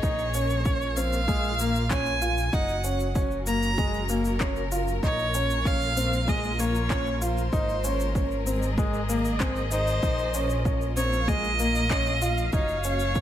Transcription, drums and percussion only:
0.03 kick loud
0.03 shaker soft
0.19 shaker soft
0.34 shaker medium
0.50 shaker soft
0.65 kick loud
0.65 shaker soft
0.81 shaker soft
0.97 shaker medium
1.13 shaker soft
1.28 kick loud
1.28 shaker soft
1.44 shaker soft
1.59 shaker medium
1.75 shaker soft
1.90 kick loud
1.90 clap medium
1.90 shaker soft
2.06 shaker soft
2.22 shaker medium
2.37 shaker soft
2.53 kick loud
2.53 shaker soft
2.68 shaker soft
2.84 shaker medium
3.00 shaker soft
3.15 kick loud
3.15 shaker soft
3.31 shaker soft
3.47 shaker medium
3.63 shaker soft
3.78 kick loud
3.78 shaker soft
3.93 shaker soft
4.09 shaker medium
4.25 shaker soft
4.40 kick loud
4.40 clap medium
4.40 shaker soft
4.56 shaker soft
4.72 shaker medium
4.88 shaker soft
5.03 kick loud
5.03 shaker soft
5.19 shaker soft
5.34 shaker medium
5.50 shaker soft
5.65 kick loud
5.65 shaker soft
5.82 shaker soft
5.97 shaker medium
6.13 shaker soft
6.28 kick loud
6.28 shaker soft
6.44 shaker soft
6.59 shaker medium
6.75 shaker soft
6.90 kick loud
6.90 clap medium
6.90 shaker soft
7.06 shaker soft
7.22 shaker medium
7.38 shaker soft
7.53 kick loud
7.53 shaker soft
7.69 shaker soft
7.84 shaker medium
8.00 shaker soft
8.15 kick loud
8.15 shaker soft
8.31 shaker soft
8.47 shaker medium
8.63 shaker soft
8.78 kick loud
8.78 shaker soft
8.94 shaker soft
9.09 shaker medium
9.25 shaker soft
9.40 kick loud
9.40 clap medium
9.40 shaker soft
9.56 shaker soft
9.71 shaker medium
9.87 shaker soft
10.03 kick loud
10.03 shaker soft
10.19 shaker soft
10.34 shaker medium
10.50 shaker soft
10.65 kick loud
10.65 shaker soft
10.81 shaker soft
10.97 shaker medium
11.13 shaker soft
11.28 kick loud
11.28 shaker soft
11.44 shaker soft
11.59 shaker medium
11.75 shaker soft
11.90 kick medium
11.90 clap medium
11.90 shaker soft
12.06 shaker soft
12.22 shaker medium
12.37 shaker soft
12.53 kick loud
12.53 shaker soft
12.68 shaker soft
12.84 shaker medium
12.99 shaker soft
13.15 kick loud
13.15 shaker soft

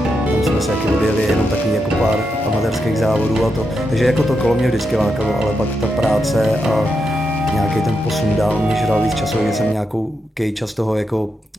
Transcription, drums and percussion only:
0.05 high conga soft
0.05 low timbale medium
0.05 low agogo loud
0.05 short guiro medium
0.05 claves medium
0.26 high conga medium
0.26 short guiro medium
0.47 high conga loud
0.47 high timbale loud
0.47 long guiro loud
0.47 claves loud
0.87 high conga loud
0.87 high timbale loud
0.87 long guiro loud
0.87 claves loud
1.29 high conga loud
1.29 high timbale loud
1.29 long guiro loud
1.29 claves loud
1.90 high conga loud
1.90 high timbale loud
1.90 long guiro loud
1.90 claves loud
2.11 high conga soft
2.11 high timbale medium
2.11 long guiro medium
2.11 claves medium
2.32 high conga soft
2.53 high conga medium
2.53 high timbale medium
2.53 low timbale medium
2.53 short guiro medium
2.73 high conga soft
2.73 high timbale medium
2.73 short guiro medium
2.73 claves medium
2.94 high conga soft
2.94 long guiro medium
3.14 high conga soft
3.14 high timbale medium
3.35 high conga medium
3.35 high timbale medium
3.35 low timbale medium
3.35 short guiro medium
3.35 claves medium
3.55 high conga medium
3.55 short guiro medium
3.76 high conga soft
3.76 high timbale medium
3.76 long guiro medium
3.97 high conga soft
4.17 high conga medium
4.17 high timbale medium
4.17 low timbale medium
4.17 short guiro medium
4.17 claves medium
4.38 high conga soft
4.38 short guiro medium
4.59 high conga soft
4.59 high timbale medium
4.59 long guiro medium
4.79 high conga soft
4.79 high timbale medium
4.79 claves medium
5.00 high conga medium
5.00 low timbale medium
5.00 short guiro medium
5.21 high conga soft
5.21 high timbale medium
5.21 short guiro medium
5.41 high conga soft
5.41 high timbale medium
5.41 long guiro medium
5.41 claves medium
5.62 high conga soft
5.82 high conga medium
5.82 high timbale medium
5.82 low timbale medium
5.82 short guiro medium
6.03 high conga soft
6.03 high timbale medium
6.03 short guiro medium
6.03 claves medium
6.24 high conga soft
6.24 long guiro medium
6.44 high conga soft
6.44 high timbale medium
6.64 high conga medium
6.64 high timbale medium
6.64 low timbale medium
6.64 short guiro medium
6.64 claves medium
6.85 high conga medium
6.85 short guiro medium
7.06 high conga soft
7.06 high timbale medium
7.06 long guiro medium
7.27 high conga soft
7.47 high conga medium
7.47 high timbale medium
7.47 low timbale medium
7.47 short guiro medium
7.47 claves medium
7.68 high conga soft
7.68 short guiro medium
7.88 high conga soft
7.88 high timbale medium
7.88 long guiro medium
8.09 high conga soft
8.09 high timbale medium
8.09 claves medium
8.29 high conga medium
8.29 low timbale medium
8.29 short guiro medium
8.50 high conga soft
8.50 high timbale medium
8.50 short guiro medium
8.70 high conga soft
8.70 high timbale medium
8.70 long guiro medium
8.70 claves medium
8.91 high conga soft
9.12 high conga medium
9.12 high timbale medium
9.12 low timbale medium
9.12 short guiro medium
9.32 high conga soft
9.32 high timbale medium
9.32 short guiro medium
9.32 claves medium
9.53 high conga soft
9.53 long guiro medium

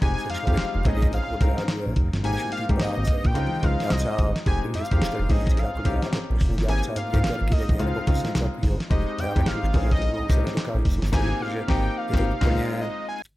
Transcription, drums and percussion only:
0.02 kick medium
0.02 closed hi-hat medium
0.30 closed hi-hat medium
0.47 kick medium
0.47 closed hi-hat medium
0.57 snare loud
0.57 closed hi-hat medium
0.85 kick loud
0.85 closed hi-hat medium
1.02 kick loud
1.02 closed hi-hat medium
1.13 closed hi-hat medium
1.41 kick loud
1.41 closed hi-hat medium
1.58 snare medium
1.58 closed hi-hat medium
1.68 snare loud
1.68 closed hi-hat medium
1.96 kick loud
1.96 closed hi-hat medium
2.13 snare medium
2.13 closed hi-hat soft
2.24 closed hi-hat medium
2.52 closed hi-hat medium
2.69 kick medium
2.69 closed hi-hat medium
2.80 snare loud
2.80 closed hi-hat medium
3.07 kick loud
3.07 closed hi-hat medium
3.24 kick loud
3.24 closed hi-hat soft
3.35 closed hi-hat medium
3.63 kick medium
3.63 closed hi-hat medium
3.80 snare medium
3.80 closed hi-hat medium
3.90 snare loud
3.90 closed hi-hat medium
4.18 kick loud
4.18 closed hi-hat medium
4.36 snare medium
4.36 closed hi-hat medium
4.46 kick loud
4.46 closed hi-hat medium
4.46 cowbell medium
4.74 closed hi-hat medium
4.91 kick medium
4.91 closed hi-hat medium
5.02 snare loud
5.02 closed hi-hat medium
5.02 cowbell medium
5.29 kick loud
5.29 open hi-hat medium
5.29 cowbell medium
5.47 kick medium
5.47 closed hi-hat medium
5.57 closed hi-hat medium
5.57 cowbell medium
5.85 kick medium
5.85 closed hi-hat medium
5.85 cowbell medium
6.02 snare medium
6.02 closed hi-hat medium
6.13 snare loud
6.13 closed hi-hat medium
6.13 cowbell medium
6.41 kick medium
6.41 open hi-hat medium
6.58 snare medium
6.58 closed hi-hat soft
6.68 closed hi-hat medium
6.68 cowbell medium
6.96 closed hi-hat medium
7.14 kick medium
7.14 closed hi-hat medium
7.24 snare loud
7.24 closed hi-hat medium
7.24 cowbell medium
7.51 kick loud
7.51 open hi-hat medium
7.51 cowbell medium
7.69 kick loud
7.69 closed hi-hat medium
7.79 closed hi-hat medium
7.79 cowbell medium
8.07 kick medium
8.07 closed hi-hat medium
8.07 cowbell medium
8.25 snare medium
8.25 closed hi-hat medium
8.35 snare loud
8.35 closed hi-hat medium
8.35 cowbell medium
8.63 kick medium
8.63 open hi-hat medium
8.80 snare medium
8.80 closed hi-hat medium
8.91 kick loud
8.91 closed hi-hat medium
8.91 cowbell medium
9.19 closed hi-hat medium
9.36 kick medium
9.36 closed hi-hat medium
9.46 snare loud
9.46 closed hi-hat medium
9.46 cowbell medium
9.74 kick loud
9.74 open hi-hat medium
9.74 cowbell medium
9.91 kick loud
9.91 closed hi-hat soft
10.02 closed hi-hat medium
10.02 cowbell medium
10.30 kick loud
10.30 closed hi-hat medium
10.30 cowbell medium
10.47 snare medium
10.47 closed hi-hat soft
10.57 snare loud
10.57 closed hi-hat medium
10.57 cowbell medium
10.85 kick medium
10.85 open hi-hat medium
11.02 snare medium
11.02 closed hi-hat medium
11.13 kick loud
11.13 snare loud
11.13 crash medium
11.68 kick loud
11.68 snare loud
12.14 kick loud
12.14 snare loud
12.41 kick loud
12.41 snare loud
12.41 crash medium

